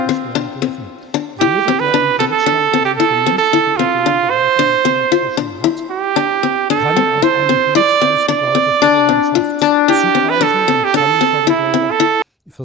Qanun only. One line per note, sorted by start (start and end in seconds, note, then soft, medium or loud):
0.09 0.29 C4 medium
0.35 0.56 D4 medium
0.62 0.82 C4 medium
1.14 1.35 D4 medium
1.41 1.62 E4 medium
1.68 1.88 C4 medium
1.94 2.14 D4 medium
2.20 2.41 C4 medium
2.46 2.67 D4 medium
2.73 2.94 C4 medium
3.00 3.20 E4 medium
3.26 3.47 C4 medium
3.53 3.74 E4 medium
3.79 4.00 C4 medium
4.06 4.27 D4 medium
4.59 4.80 D4 medium
4.85 5.06 C4 medium
5.12 5.32 F4 medium
5.37 5.58 D4 medium
5.64 5.85 E4 medium
6.16 6.37 D4 medium
6.43 6.64 C4 medium
6.70 6.91 D4 medium
6.96 7.17 C4 medium
7.22 7.44 E4 medium
7.49 7.70 C4 medium
7.75 7.96 E4 medium
8.01 8.23 C4 medium
8.28 8.50 D4 medium
8.55 8.76 C4 medium
8.82 9.61 D4 medium
9.09 9.30 C4 medium
9.35 9.56 F4 medium
9.62 10.40 D4 medium
9.88 10.09 E4 medium
10.15 10.36 C4 medium
10.41 10.62 D4 medium
10.68 10.89 C4 medium
10.94 11.15 D4 medium
11.21 11.42 C4 medium
11.47 11.68 E4 medium
11.74 11.95 C4 medium
12.00 12.21 E4 medium